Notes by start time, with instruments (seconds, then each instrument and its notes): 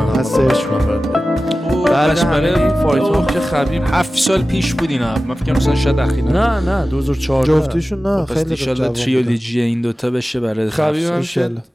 Already playing: reed electric piano E3 A3 D4 A4
0.02 cajon slap
0.15 nylon-string guitar C4, cajon slap
0.28 reed electric piano B4
0.33 upright bass C2, reed electric piano C4 C5, cajon slap
0.47 nylon-string guitar D4, reed electric piano D4 D5, cajon slap
0.69 cajon slap
0.80 upright bass D2, muted nylon-string guitar stroke, cajon bass
1.03 nylon-string guitar D4, cajon slap
1.15 reed electric piano E3 A3 D4 E4 E5, cajon slap
1.36 nylon-string guitar D4, cajon bass
1.51 muted nylon-string guitar stroke, cajon slap
1.69 nylon-string guitar C4, cajon bass
1.74 cajon slap
1.84 reed electric piano D4 D5, cajon slap
2.05 upright bass E2, cajon slap
2.20 upright bass F1, nylon-string guitar A3, cajon slap
2.43 cajon slap
2.55 upright bass G#1, reed electric piano F3 A#3 C4 D#4 D#5, cajon bass
2.78 cajon slap
2.92 nylon-string guitar C4, cajon slap
3.14 upright bass G1, cajon bass
3.27 reed electric piano C4 C5, nylon-string guitar D4, cajon slap
3.50 muted upright bass stroke, cajon slap
3.65 upright bass G#1, muted nylon-string guitar stroke, cajon slap
3.86 nylon-string guitar D#4, cajon bass
4.02 cajon slap
4.24 nylon-string guitar D#4, cajon slap
4.37 upright bass A#1, reed electric piano F3 A#3 C4, cajon bass
4.41 muted nylon-string guitar stroke
4.61 nylon-string guitar D4, cajon slap
4.78 muted upright bass stroke, cajon slap
4.99 upright bass G#1, cajon slap
5.16 nylon-string guitar C4, cajon bass
5.41 upright bass A#1, cajon slap
5.47 reed electric piano C3
5.51 reed electric piano C4, cajon bass
5.55 upright bass C2, nylon-string guitar C4, reed electric piano D4
5.61 reed electric piano E4
5.65 reed electric piano A4